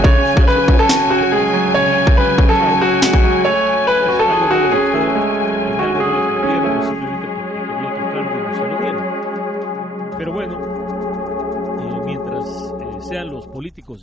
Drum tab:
SD |--------o-------|------------o---|----------------|----------------|
BD |o--o--o---------|---o--o------o--|----------------|----------------|

SD |----------------|----------------|----------------|----------------|
BD |----------------|----------------|----------------|----------------|